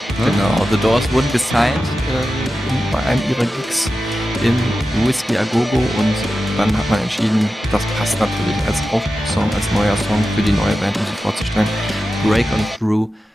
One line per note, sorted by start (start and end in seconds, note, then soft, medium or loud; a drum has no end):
0.00 0.56 A3 medium
0.00 0.56 E4 medium
0.00 0.56 B4 medium
0.10 0.54 A1 medium
0.10 0.56 A2 medium
0.10 0.57 E3 loud
0.10 0.57 A3 loud
0.10 kick loud
0.10 crash medium
0.33 crash medium
0.57 1.02 G1 loud
0.57 1.03 G2 medium
0.57 1.03 D3 loud
0.57 1.04 G3 loud
0.57 1.04 G3 medium
0.57 1.05 D4 medium
0.57 1.04 A4 medium
0.57 snare loud
0.57 crash medium
0.82 crash medium
1.05 1.26 D2 loud
1.05 1.27 D3 loud
1.05 1.27 A3 loud
1.05 1.52 A3 medium
1.05 1.27 D4 loud
1.05 1.52 E4 medium
1.05 1.52 B4 medium
1.05 kick loud
1.05 crash loud
1.29 crash medium
1.51 1.96 D2 loud
1.51 1.97 D3 medium
1.51 1.98 A3 loud
1.51 1.98 D4 loud
1.51 2.00 D4 medium
1.51 1.99 E5 medium
1.51 snare medium
1.55 2.00 A4 medium
1.65 high tom medium
1.76 mid tom loud
1.87 floor tom medium
1.98 2.42 A1 medium
1.98 2.45 A2 medium
1.98 2.45 E3 loud
1.98 2.46 A3 medium
1.98 2.46 E4 medium
1.98 2.46 B4 medium
1.98 kick loud
1.98 crash medium
2.22 crash medium
2.45 2.89 G1 medium
2.45 2.92 G2 medium
2.45 2.91 D3 medium
2.45 2.92 G3 medium
2.45 2.92 G3 loud
2.45 2.92 D4 medium
2.45 2.92 A4 medium
2.45 snare loud
2.45 crash medium
2.69 2.92 G5 loud
2.69 crash medium
2.92 3.15 D2 loud
2.92 3.15 D3 loud
2.92 3.16 A3 loud
2.92 4.34 A3 medium
2.92 3.16 D4 loud
2.92 4.33 E4 medium
2.92 4.33 B4 medium
2.92 3.04 E5 medium
2.92 kick loud
2.92 crash medium
3.07 3.17 D#5 medium
3.17 3.29 D5 medium
3.17 crash medium
3.30 3.43 C5 medium
3.40 3.54 A4 medium
3.40 snare loud
3.40 crash medium
3.54 3.65 G4 medium
3.64 3.87 E4 medium
3.64 crash medium
3.87 4.31 A1 medium
3.87 4.33 A2 medium
3.87 4.34 E3 medium
3.87 4.34 A3 loud
3.87 kick loud
3.87 crash medium
3.91 4.81 E4 medium
4.12 crash medium
4.34 4.78 G1 medium
4.34 4.80 G2 medium
4.34 4.79 D3 medium
4.34 4.81 G3 medium
4.34 4.80 G3 loud
4.34 4.80 D4 medium
4.34 4.81 A4 medium
4.34 snare loud
4.34 crash medium
4.58 crash medium
4.80 5.03 D2 loud
4.80 5.03 D3 medium
4.80 5.04 A3 loud
4.80 6.21 A3 medium
4.80 5.04 D4 loud
4.80 6.22 E4 medium
4.80 6.21 B4 medium
4.80 kick loud
4.80 crash medium
5.05 crash medium
5.29 5.41 D5 medium
5.29 snare loud
5.29 crash medium
5.42 5.53 C5 medium
5.52 5.63 A4 medium
5.52 crash medium
5.65 5.77 D5 medium
5.75 6.19 A1 medium
5.75 6.22 A2 loud
5.75 6.22 E3 medium
5.75 6.22 A3 loud
5.75 5.88 C5 medium
5.75 kick loud
5.75 crash medium
5.90 6.00 A4 medium
5.99 6.11 D5 medium
5.99 crash medium
6.11 6.22 C5 medium
6.22 6.67 G1 medium
6.22 6.69 G2 medium
6.22 6.68 D3 loud
6.22 6.69 G3 medium
6.22 6.70 G3 loud
6.22 6.70 D4 medium
6.22 6.44 A4 medium
6.22 6.70 A4 medium
6.22 snare loud
6.22 crash medium
6.45 6.92 A4 medium
6.45 crash medium
6.69 6.92 D2 loud
6.69 6.93 D3 loud
6.69 6.93 A3 loud
6.69 8.10 A3 medium
6.69 6.93 D4 loud
6.69 8.10 E4 medium
6.69 8.10 B4 medium
6.69 kick loud
6.69 crash medium
6.94 crash medium
7.18 snare loud
7.18 crash medium
7.41 crash medium
7.64 8.08 A1 medium
7.64 8.11 A2 medium
7.64 8.11 E3 loud
7.64 8.11 A3 loud
7.64 kick medium
7.64 crash medium
7.88 8.01 C5 medium
7.88 crash medium
8.02 8.12 D5 medium
8.11 8.56 G1 medium
8.11 8.58 G2 medium
8.11 8.57 D3 loud
8.11 8.58 G3 medium
8.11 8.58 G3 loud
8.11 8.58 D4 medium
8.11 8.59 A4 medium
8.11 8.23 E5 medium
8.11 snare loud
8.11 crash medium
8.25 8.93 G5 medium
8.36 crash medium
8.58 8.81 D2 loud
8.58 8.81 D3 loud
8.58 8.82 A3 loud
8.58 9.06 A3 medium
8.58 8.82 D4 loud
8.58 9.06 E4 medium
8.58 9.06 B4 medium
8.58 kick loud
8.58 crash medium
8.83 crash medium
8.97 9.18 E5 medium
9.06 9.50 D2 medium
9.06 9.53 D3 medium
9.06 9.53 A3 medium
9.06 9.53 D4 medium
9.06 9.53 A4 medium
9.06 9.53 E5 medium
9.06 kick medium
9.18 9.29 D5 medium
9.29 9.54 C5 loud
9.29 mid tom medium
9.41 floor tom medium
9.52 9.97 A1 medium
9.52 10.00 A2 medium
9.52 10.01 E3 loud
9.52 10.00 A3 medium
9.52 10.00 A3 loud
9.52 10.00 E4 medium
9.52 10.01 B4 medium
9.52 kick medium
9.52 crash medium
9.76 crash medium
9.98 10.43 G1 medium
9.98 10.46 G2 loud
9.98 10.45 D3 medium
9.98 10.47 G3 loud
9.98 10.48 G3 medium
9.98 10.47 D4 medium
9.98 10.47 A4 medium
9.98 snare loud
9.98 crash medium
10.23 crash medium
10.46 10.69 D2 loud
10.46 10.70 D3 loud
10.46 11.87 A3 medium
10.46 10.70 A3 loud
10.46 10.70 D4 loud
10.46 11.88 E4 medium
10.46 11.87 B4 medium
10.46 kick loud
10.46 crash medium
10.71 crash medium
10.94 snare loud
10.94 crash medium
11.18 crash medium
11.41 11.85 A1 medium
11.41 11.88 A2 medium
11.41 11.88 E3 loud
11.41 11.88 A3 medium
11.41 kick loud
11.41 crash medium
11.66 11.79 C5 medium
11.66 crash medium
11.79 11.92 D5 loud
11.88 12.33 G1 medium
11.88 12.35 G2 medium
11.88 12.34 D3 loud
11.88 12.36 G3 medium
11.88 12.35 G3 loud
11.88 12.36 D4 medium
11.88 12.35 A4 medium
11.88 12.02 E5 medium
11.88 snare loud
11.88 crash medium
12.02 12.70 G5 medium
12.12 crash medium
12.34 12.58 D2 loud
12.34 12.59 D3 loud
12.34 12.77 A3 medium
12.34 12.59 A3 loud
12.34 12.59 D4 loud
12.34 12.77 E4 medium
12.34 12.77 B4 medium
12.34 kick loud
12.34 crash medium
12.59 crash medium
12.71 12.77 E5 medium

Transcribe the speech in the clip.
Ne? Genau, The Doors wurden gesigned äh, in, bei einem ihrer Gigs im Whiskey A Go Go und dann hat man entschieden, das passt natürlich als Aufbruchssong, als neuer Song für die neue Band, um sich vorzustellen, Break on Through